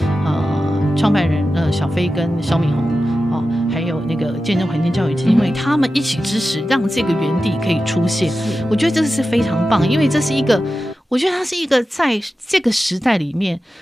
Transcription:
0.00 G2 D3 B3 D4 G4
0.40 D4
0.81 D3
1.23 F#2
1.65 G2
2.07 A2
2.47 A#2 D3 A#3 D4 F4
2.89 D4
3.72 A#3
4.54 A#3 D4 F4
4.94 C3
5.37 C4
6.18 G3
6.98 G3 C4 E4
7.37 A2
7.79 C4
8.59 A3
9.38 A3 C4 E4
9.77 D3 G3 D4 G4
10.16 G4

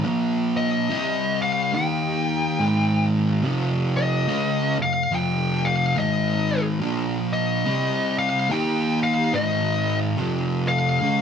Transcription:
0.04 A#2 F3 A#3
0.57 D#5
0.90 C3 G3 C4
1.42 F5
1.75 D#3 A#3 D#4 G5
2.60 G#2 D#3 G#3
3.44 F2 C3 F3
3.97 D#5
4.27 C#3 G#3 C#4
4.79 F2 C3 F5
5.11 F2 C3 F3 G5
5.65 F5
5.96 G#2 D#3 G#3 D#5
6.81 A#2 F3 A#3
7.33 D#5
7.66 C3 G3 C4
8.19 F5
8.50 D#3 A#3 D#4 G5
9.03 F5
9.33 G#2 D#3 G#3 D#5
10.17 F2 C3 F3
10.68 F5
11.01 C#3 G#3 C#4

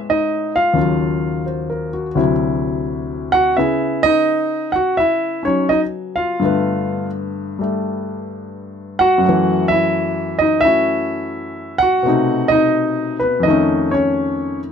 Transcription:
Already playing: A2 G#3 B3 C#4
0.10 D#4 D#5
0.56 F4 F5
0.74 D#2 C#3 F#3
0.78 F4
1.46 C5
1.70 A#4
1.93 F#4
2.15 D2 C3 F#3 E4
3.32 F#4 F#5
3.57 C#3 B3 E4 G#4 E5
4.03 D#4 D#5
4.72 F#4 F#5
4.97 E4 E5
5.43 F#3 C#4 D#4 C#5
5.47 C#4
5.69 D#4 D#5
6.16 F4 F5
6.40 G2 D3 A3
6.45 B3
7.59 G3 A3
8.99 F#4 F#5
9.18 F#2 F#3
9.25 E3 A3
9.68 E4 E5
10.39 D#4 D#5
10.61 A3 E5
10.65 C#4 E4 F#4
11.78 F#5
11.83 F#4
12.03 B2 C3 A3
12.08 D#4
12.48 D#4 D#5
13.20 B3 B4
13.40 F2 D#3 D#5
13.47 A3 C#4 D#4
13.91 C#4 C#5

